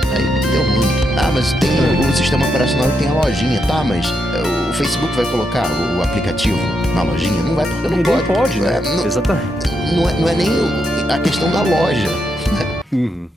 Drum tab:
CC |----------------|x---------------|----------------|----------------|
HH |x-x-x-x-x-x-x-x-|--x-x-x-x-x-x-x-|x-x-x-x-x-x-x-x-|x-x-x-x-x-x-x-x-|
SD |--------o-------|--------r-------|--------r-------|---o----o-------|
BD |o----oo---------|o-o-----------o-|o-o-----------o-|o-o-----------o-|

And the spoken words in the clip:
Aí deu ruim. Ah, mas tem o, o sistema operacional e tem a lojinha. Tá, mas é, o, o Facebook vai colocar o, o aplicativo na lojinha? Não vai porque não nem pode. pode, porque, né? é, não, Exatamente. não, é, não é nem a questão da loja. né? Uhum.